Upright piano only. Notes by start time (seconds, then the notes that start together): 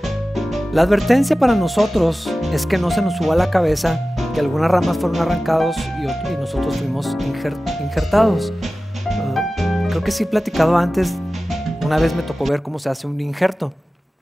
0.04 C#5
0.35 G3 A#3 D4 F4
0.53 D5
1.01 D#5
1.47 F5
1.78 D#5
2.25 G3 A#3 D4 F4 C5
2.91 F5
3.23 D#5
3.40 D5
3.86 F5
4.17 C3 A#3 B3 D#4 F4 D#5
4.81 A3 C#4 D4 E4
5.13 A#3 D4 D#4 F4
5.30 F5
5.60 G5
6.08 F5
6.25 C#5
6.55 A#3 C#4 F4 G4
7.04 A#3 C#4 E4 G4
7.66 F5
7.96 D#5
8.15 G#3 C4 D#4 G4
9.06 F5
9.36 G5
9.58 G#3 C4 D#4 G4
9.84 D#5
10.03 C#5
10.54 A#3 C#4 F4 G4
11.50 F5
11.82 D#5
11.98 A#3 C4 D#4 G4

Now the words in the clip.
La advertencia para nosotros es que no se nos suba a la cabeza que algunas ramas fueron arrancadas y, nosotros fuimos injertados. Ah, creo que sí he platicado antes una vez me tocó ver cómo se hace un injerto,